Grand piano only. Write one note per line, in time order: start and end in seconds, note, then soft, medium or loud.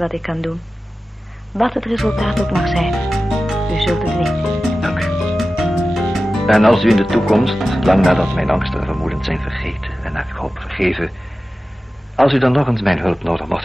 2.17 2.48 G3 medium
2.17 2.49 G4 medium
2.17 2.49 A#4 medium
2.55 2.87 D#3 medium
2.55 2.87 D#4 medium
2.55 2.87 D#5 medium
2.93 3.24 G3 medium
2.93 3.25 G4 medium
2.93 3.25 A#4 medium
3.31 3.47 D#3 medium
3.31 3.47 D#4 medium
3.31 3.47 D#5 medium
3.50 3.81 D#3 medium
3.50 3.82 D#4 medium
3.50 3.82 D#5 medium
3.88 4.04 G#3 medium
3.88 4.04 G#4 medium
3.88 4.04 C5 medium
4.06 4.38 D#3 medium
4.06 4.38 D#4 medium
4.06 4.38 D#5 medium
4.44 4.75 G#3 medium
4.44 4.76 G#4 medium
4.44 4.76 C5 medium
4.83 5.14 D#3 medium
4.83 5.14 D#4 medium
4.83 5.14 D#5 medium
5.21 5.52 G#3 medium
5.21 5.52 G#4 medium
5.21 5.52 C5 medium
5.58 5.89 D#3 medium
5.58 5.89 D#4 medium
5.58 5.90 D#5 medium
5.96 6.27 G#3 medium
5.96 6.28 F4 medium
5.96 6.28 C5 medium
6.34 6.49 D3 medium
6.34 6.50 D4 medium
6.34 6.50 D5 medium
6.52 6.84 D3 medium
6.52 6.84 D4 medium
6.52 6.84 D5 medium
6.90 7.06 G3 medium
6.90 7.06 G4 medium
6.90 7.06 B4 medium
7.10 7.41 D3 medium
7.10 7.41 D4 medium
7.10 7.41 D5 medium
7.47 7.78 G3 medium
7.47 7.78 G4 medium
7.47 7.79 B4 medium
7.84 8.00 D#3 medium
7.84 8.00 D#4 medium
7.84 8.00 D#5 medium
8.03 12.00 C3 medium
8.03 12.01 G3 medium
8.03 12.01 A#3 medium
8.03 12.01 C4 medium
8.03 12.01 D#4 medium
8.03 12.01 G4 medium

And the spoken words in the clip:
wat ik kan doen. Wat het resultaat ook mag zijn. U zult het weten. Dank u. En als u in de toekomst, lang nadat mijn angstige vermoedens zijn vergeten en naar ik hoop vergeven, als u dan nog eens mijn hulp nodig mocht